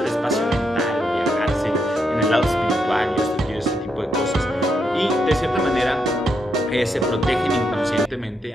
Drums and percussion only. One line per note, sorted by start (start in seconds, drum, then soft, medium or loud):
0.06 hi-hat pedal medium
0.32 closed hi-hat loud
0.52 kick loud
0.52 cross-stick loud
0.79 closed hi-hat loud
1.26 closed hi-hat medium
1.48 kick loud
1.48 cross-stick loud
1.75 open hi-hat medium
1.95 hi-hat pedal medium
2.22 closed hi-hat medium
2.43 kick loud
2.43 cross-stick loud
2.70 closed hi-hat loud
3.17 closed hi-hat medium
3.39 kick loud
3.39 cross-stick loud
3.66 closed hi-hat medium
4.14 closed hi-hat loud
4.34 kick loud
4.34 cross-stick loud
4.62 cross-stick medium
4.62 closed hi-hat loud
5.10 closed hi-hat medium
5.31 kick loud
5.31 cross-stick loud
5.58 open hi-hat medium
5.79 hi-hat pedal medium
6.06 closed hi-hat loud
6.26 kick loud
6.26 cross-stick loud
6.54 closed hi-hat loud
7.02 closed hi-hat medium
7.23 kick loud
7.23 cross-stick loud
7.50 closed hi-hat loud
7.97 closed hi-hat medium